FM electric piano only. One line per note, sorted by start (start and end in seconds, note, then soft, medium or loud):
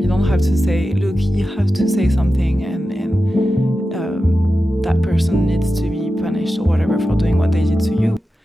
0.00 1.78 G3 medium
0.00 1.81 B3 medium
0.00 1.82 D4 medium
0.00 1.82 F4 medium
0.00 1.81 A4 medium
1.78 3.29 G3 medium
1.78 3.30 A3 medium
1.78 3.30 C4 medium
1.78 3.30 E4 medium
1.78 3.31 A4 medium
3.34 5.27 G3 medium
3.34 5.28 A3 medium
3.34 5.28 C4 medium
3.34 5.28 E4 medium
3.34 5.29 A4 loud
5.32 6.82 G3 medium
5.32 6.82 A3 medium
5.32 6.83 D4 medium
5.32 6.83 E4 medium
5.32 6.84 A4 medium
6.87 8.17 G3 medium
6.87 8.17 A3 medium
6.87 8.17 D4 medium
6.87 8.17 E4 medium
6.87 8.17 A4 loud